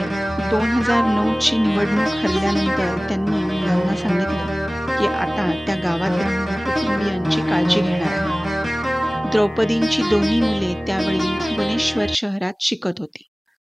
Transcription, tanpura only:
0.00 0.27 D#2 medium
0.00 0.78 A#2 medium
0.00 1.27 D#3 medium
0.27 2.26 D#2 medium
0.78 2.75 A#2 medium
1.27 1.78 D#3 medium
1.78 3.27 D#3 medium
2.26 4.24 D#2 medium
2.76 4.73 A#2 medium
3.27 3.75 D#3 medium
3.75 5.23 D#3 medium
4.25 6.21 D#2 medium
4.74 6.69 A#2 medium
5.23 5.72 D#3 medium
5.72 7.18 D#3 medium
6.22 8.15 D#2 medium
6.69 8.64 A#2 medium
7.18 7.67 D#3 medium
7.67 9.13 D#3 medium
8.16 10.08 D#2 medium
8.64 10.57 A#2 medium
9.13 9.61 D#3 medium
9.61 11.05 D#3 medium
10.09 12.02 D#2 medium
10.57 12.15 A#2 medium
11.05 11.54 D#3 medium
11.54 12.15 D#3 medium
12.03 12.15 D#2 medium

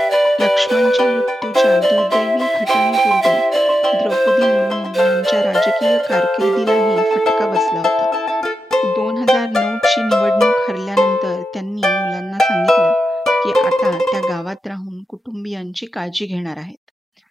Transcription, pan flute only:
0.00 0.12 E5 loud
0.11 0.38 D5 medium
0.39 0.69 D5 medium
0.68 1.33 B4 medium
1.55 1.81 C5 loud
1.81 2.09 D5 medium
2.10 2.37 E5 medium
2.39 2.68 E5 medium
2.66 2.92 G5 medium
2.93 3.24 G5 loud
3.22 3.53 E5 loud
3.51 4.08 D5 medium
4.09 4.70 C5 loud
4.95 5.22 C5 loud
5.24 5.51 D5 medium
5.53 5.80 E5 medium
5.80 6.01 D5 medium
6.03 6.09 D5 medium
6.08 6.38 C5 medium
6.40 6.65 G4 medium
6.66 7.77 A4 medium

